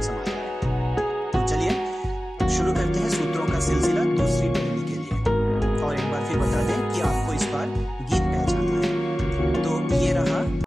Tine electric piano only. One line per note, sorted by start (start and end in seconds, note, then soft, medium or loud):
2.40 3.56 D#3 loud
2.40 3.57 F#3 loud
2.40 3.56 A#3 medium
2.40 3.56 C#4 medium
2.40 3.57 F5 medium
3.67 3.83 D#3 medium
3.67 3.83 A#3 medium
3.67 3.84 C#4 medium
3.67 3.84 F4 medium
3.67 3.86 F#4 loud
3.84 5.00 D#3 medium
3.84 5.00 F#3 loud
3.84 5.00 A#3 medium
3.84 5.00 C#4 medium
3.84 5.00 F4 medium
5.25 6.25 G#2 medium
5.25 6.25 G#3 medium
5.25 6.25 B3 medium
5.25 6.26 F#4 medium
5.25 6.26 A#4 loud
6.33 7.81 G#2 medium
6.33 7.81 G#3 medium
6.33 7.82 B3 medium
6.33 7.82 F#4 medium
6.33 7.82 A#4 loud
8.12 9.28 D#3 medium
8.12 9.28 F#3 loud
8.12 9.28 A#3 medium
8.12 9.28 C#4 medium
8.12 9.28 F5 medium
9.38 9.55 D#3 loud
9.38 9.55 A#3 medium
9.38 9.55 C#4 medium
9.38 9.55 F4 medium
9.38 9.57 F#4 loud
9.56 10.64 D#3 medium
9.56 10.64 F#3 loud
9.56 10.64 A#3 medium
9.56 10.64 C#4 medium
9.56 10.64 F4 medium